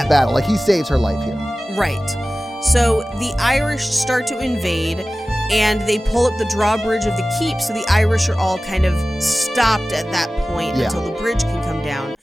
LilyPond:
<<
  \new Staff \with { instrumentName = "Violin" } { \time 4/4 \key d \minor \tempo 4 = 138 g''8 f''4 e''4. f''8 e''8~ | e''8 f''8 g''2 e''8 f''8~ | f''8 r8 g''8 f''8 e''8 d''8 e''8 g''32 a''32 g''16 | a''8 f''4 e''8 a''4 e''8 f''8~ |
f''4 g''8 f''8 e''8 d''8 e''8 d''8 | d''2. e'8 f'8~ | f'4 g'8 f'8 e'8 d'4 e'8 | }
  \new Staff \with { instrumentName = "Hammered dulcimer" } { \time 4/4 \key d \minor <g bes d'>8 r16 <g bes d'>16 r8 <g bes d'>8 r16 <g bes d'>16 r8 <g bes d'>8 r8 | <g bes d'>8 r16 <g bes d'>16 r8 <g bes d'>8 r16 <g bes d'>16 r8 <g bes d'>8 r8 | <e a c'>8 r16 <e a c'>16 r8 <e a c'>8 r16 <e a c'>16 r8 <e a c'>8 r8 | <e a c'>8 r16 <e a c'>16 r8 <e a c'>8 r16 <e a c'>16 r8 <e a c'>8 r8 |
<f bes d'>8 r16 <f bes d'>16 r8 <f bes d'>8 r16 <f bes d'>16 r8 <f bes d'>8 r8 | <f a d'>8 r16 <f a d'>16 r8 <f a d'>8 r16 <f a d'>16 r8 <f a d'>8 r8 | <f a d'>8 r16 <f a d'>16 r8 <f a d'>8 r16 <f a d'>16 r8 <f a c'>8 r8 | }
  \new Staff \with { instrumentName = "Upright bass" } { \clef bass \time 4/4 \key d \minor g,,2 d,2 | g,,2 d,4 g,,8 a,,8 | a,,2 e,2 | a,,2 e,2 |
bes,,2 f,2 | d,2 a,,2 | d,2 a,,2 | }
>>